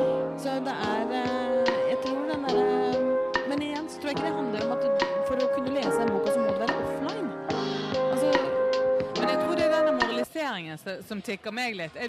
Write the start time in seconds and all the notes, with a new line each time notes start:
Already playing: C5
0.00 E3 A#3 C#4 D#4 G4
0.81 A#3 G4, kick, closed hi-hat
0.85 B3 D#4
0.89 C4 G#4
1.25 C5, kick, closed hi-hat
1.66 cross-stick, closed hi-hat
2.06 closed hi-hat
2.34 kick
2.47 F3 G#3, closed hi-hat
2.51 C4 D#4 G#4
2.55 G#4
2.92 C5, kick, closed hi-hat
3.34 cross-stick, closed hi-hat
3.58 kick
3.76 closed hi-hat
4.14 E3 G#3, kick, closed hi-hat
4.18 C#4 D#4
4.22 G#4
4.59 C#5, kick, closed hi-hat
5.00 cross-stick, closed hi-hat
5.40 closed hi-hat
5.67 kick
5.83 D#3 A#3 C#4 D#4 A#4, closed hi-hat
5.87 G4
5.94 G#4
6.08 kick
6.26 C#5, closed hi-hat
6.49 kick
6.67 E3 A#3 C#4 D#4, cross-stick, closed hi-hat
6.71 G4
7.09 closed hi-hat
7.48 G#1 D#3 G#3, kick, closed hi-hat, crash
7.53 A#3 C4
7.57 G4
7.92 C5, kick, closed hi-hat
8.33 cross-stick, closed hi-hat
8.73 closed hi-hat
9.00 G1, kick
9.15 F1 F3 G#3 D#5, closed hi-hat
9.19 C4 D#4
9.23 G#4
9.59 D#5, kick, closed hi-hat
10.00 cross-stick, closed hi-hat